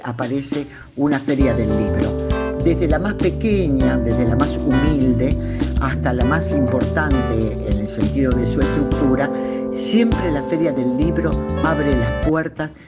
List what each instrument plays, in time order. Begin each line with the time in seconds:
0.22 snare
0.52 snare
1.11 snare
1.28 snare
1.39 fingered electric bass D2, horn section A3 G4 C5, tine electric piano C4 G4 A4 D5, kick, crash
1.69 tine electric piano C4 G4 A4 D5, snare, closed hi-hat
1.87 fingered electric bass E2, closed hi-hat
2.00 fingered electric bass D2, snare, clap
2.17 snare, closed hi-hat
2.30 fingered electric bass C2, horn section A3 G4 C5, kick, closed hi-hat
2.46 closed hi-hat
2.60 fingered electric bass B1, closed hi-hat
2.77 closed hi-hat
2.90 fingered electric bass A1, kick, closed hi-hat
3.07 closed hi-hat
3.20 fingered electric bass D2, snare, clap
3.50 fingered electric bass B1, snare, closed hi-hat
3.66 closed hi-hat
3.80 fingered electric bass C2, horn section G3 F#4 B4, tine electric piano B3 E4 F#4 D5, kick, closed hi-hat
3.97 closed hi-hat
4.10 tine electric piano B3 D#4 F#4 D5, snare, closed hi-hat
4.17 tine electric piano E4
4.27 fingered electric bass D2, closed hi-hat
4.41 fingered electric bass C2, snare, clap
4.58 snare
4.70 fingered electric bass B1, horn section G3 F#4 B4, closed hi-hat
4.87 kick, closed hi-hat
5.01 fingered electric bass A1, closed hi-hat
5.31 fingered electric bass G1, kick, closed hi-hat
5.47 closed hi-hat
5.61 fingered electric bass C2, snare, clap
5.76 kick, closed hi-hat
5.91 fingered electric bass D#2, closed hi-hat
6.07 closed hi-hat
6.21 fingered electric bass E2, horn section G3 F#4 B4, tine electric piano A3 F#4 G4 D5, kick, closed hi-hat
6.51 tine electric piano A3 F#4 G4 D5, closed hi-hat
6.67 fingered electric bass F#2, closed hi-hat
6.81 fingered electric bass E2, snare, clap
6.97 closed hi-hat
7.11 fingered electric bass D2, horn section B3 A4 D5, kick, snare, closed hi-hat
7.27 closed hi-hat
7.41 fingered electric bass B1, closed hi-hat
7.57 closed hi-hat
7.71 fingered electric bass A1, kick, closed hi-hat
7.87 closed hi-hat
8.01 fingered electric bass D2, snare, clap
8.18 closed hi-hat
8.31 fingered electric bass A1, tine electric piano A3 C4 G4 B4, kick, closed hi-hat
8.48 closed hi-hat
8.61 fingered electric bass A1, horn section G3 E4 C5, tine electric piano A3 C4 G4 B4, kick, snare, crash
8.92 fingered electric bass A1, horn section G3 E4 C5, tine electric piano A3 C4 G4 C5, kick, snare
10.12 fingered electric bass A1, horn section G3 E4 C5, tine electric piano C5 A5, kick, snare, crash
11.02 fingered electric bass D2, horn section D3 C4 A4, tine electric piano A3 D4 G4 C5, kick, closed hi-hat
11.19 closed hi-hat
11.32 kick, closed hi-hat
11.49 fingered electric bass E2, closed hi-hat
11.57 soprano saxophone C#5
11.63 fingered electric bass D2, soprano saxophone D5, snare
11.80 snare
11.92 fingered electric bass C2, kick, closed hi-hat
12.09 closed hi-hat
12.23 fingered electric bass B1, soprano saxophone E5, kick, closed hi-hat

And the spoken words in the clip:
aparece una feria del libro. Desde la más pequeña, desde la más humilde, hasta la más importante en el sentido de su estructura, siempre la feria del libro abre las puertas